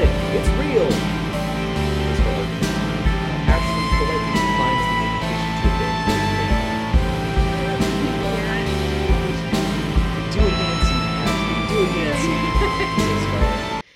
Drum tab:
CC |--------|--------|--------|x-------|
HH |oooooooo|oooooooo|oooooooo|-ooooooo|
SD |--o---o-|--o---o-|--o---o-|--oo--o-|
BD |oo---o-o|oo---o-o|oo---o-o|oo---o-o|